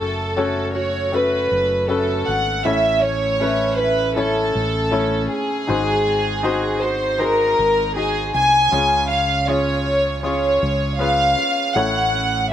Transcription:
Already playing: F#1 F#2 C#4 F#4 A4 C#5
0.00 A3
0.36 A3 C#4 F#4 A4 C#5
0.74 F#4 C#5
1.12 A3 C#4 F#4 A4 B4
1.51 F#1
1.88 A3 C#4 F#4 A4 B4
2.27 G#1 A4 F#5
2.65 A1 A2 C#4 E4 A4 C#5 E5
3.03 C#4 C#5
3.40 C#4 E4 A4 B4
3.78 E4 B4
4.16 C#4 E4 A4 C#5
4.55 A1
4.91 A3 C#4 E4 C#5
5.31 G#4
5.67 G#1 G#2 D#4 F#4 G#4 C5
6.06 C4
6.43 C4 D#4 F#4 G#4 C5
6.82 F#4 C5
7.19 C4 D#4 F#4 G#4 A#4 C5
7.58 G#1
7.96 C4 D#4 F#4 G#4 D#5
8.34 C2 G#4 G#5
8.71 C#2 C#3 C#4 F4 G#4 C#5
9.10 C#4 F5
9.47 C#4 F4 G#4 C#5
9.87 F4
10.23 C#4 F4 G#4 C#5
10.62 C#2
10.99 C#4 F4 G#4 B4 F5
11.38 G#4
11.75 A1 A2 C#4 E4 A4 C#5 F#5
12.15 C#4

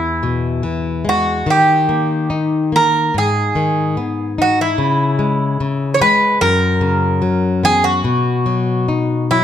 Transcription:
Already playing: E2 E4
0.23 B2
0.63 E3
1.05 G#3
1.09 F#4
1.46 D#3
1.50 G4
1.89 A#3
2.30 D#4
2.72 A#3 A#4
3.14 G#2 G#4
3.56 D#3
3.97 B3
4.38 D#4 F#4
4.61 E4
4.78 C#3
5.19 G#3
5.60 C#3
5.94 C#5
6.01 G#3 B4
6.41 F#2 A#4
6.81 C#3
7.22 F#3
7.63 B3 G#4
7.84 F#4
8.04 B2
8.46 F#3
8.88 D#4
9.31 F#3 E4

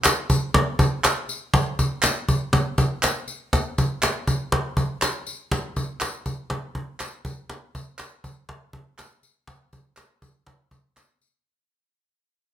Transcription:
0.04 cajon slap, clap, tambourine
0.30 cajon bass, tambourine
0.54 cajon bass, cajon slap
0.79 cajon bass, tambourine
1.04 cajon slap, clap, tambourine
1.29 cajon slap, tambourine
1.54 cajon bass, cajon slap, tambourine
1.79 cajon bass, tambourine
1.91 cajon slap
2.03 cajon slap, clap, tambourine
2.28 cajon bass, tambourine
2.53 cajon bass, cajon slap, tambourine
2.78 cajon bass, tambourine
3.03 cajon slap, clap, tambourine
3.28 cajon slap, tambourine
3.53 cajon bass, cajon slap, tambourine
3.78 cajon bass, tambourine
4.03 cajon slap, clap, tambourine
4.27 cajon bass, tambourine
4.52 cajon bass, cajon slap
4.77 cajon bass, tambourine
5.02 cajon slap, clap, tambourine
5.27 cajon slap, tambourine
5.51 cajon bass, cajon slap, tambourine
5.76 cajon bass, tambourine
6.01 cajon slap, clap, tambourine
6.26 cajon bass, tambourine
6.50 cajon bass, cajon slap
6.75 cajon bass
7.00 cajon slap, clap, tambourine
7.25 cajon bass, tambourine
7.50 cajon slap, tambourine
7.75 cajon bass, tambourine
7.99 cajon slap, clap, tambourine
8.24 cajon bass, tambourine
8.49 cajon bass, cajon slap
8.73 cajon bass
8.99 cajon slap, clap, tambourine
9.23 cajon slap, tambourine
9.47 cajon bass, cajon slap, tambourine
9.73 cajon bass, tambourine
9.85 cajon slap
9.97 cajon slap, clap, tambourine
10.22 cajon bass, tambourine
10.46 cajon bass, cajon slap, tambourine
10.71 cajon bass, tambourine
10.97 cajon slap, clap, tambourine
11.21 cajon slap, tambourine

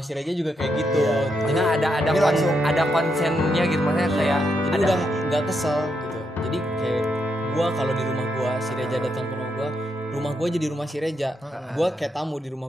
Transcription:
0.57 A2 A3 E4 A4 C5, frame drum
1.26 A3 E4 A4 E5, frame drum
1.31 A3
1.54 frame drum
1.77 frame drum
1.96 D3 A3 D4 F#4 D5
2.00 A3 F#4, frame drum
2.45 C5
2.69 B4, frame drum
2.92 frame drum
3.15 A4, frame drum
3.35 G2 B3 D4 G4 B4, frame drum
3.40 B3
4.05 B3 D4 G4, frame drum
4.10 B3 D5
4.33 frame drum
4.57 B4, frame drum
4.78 A2 C4
4.82 A2 C4 E4 A4, frame drum
5.58 frame drum
5.84 frame drum
6.10 frame drum
6.36 A2 C4 E4 A4, frame drum
6.44 A3
6.51 C4
6.58 E4
6.65 C5

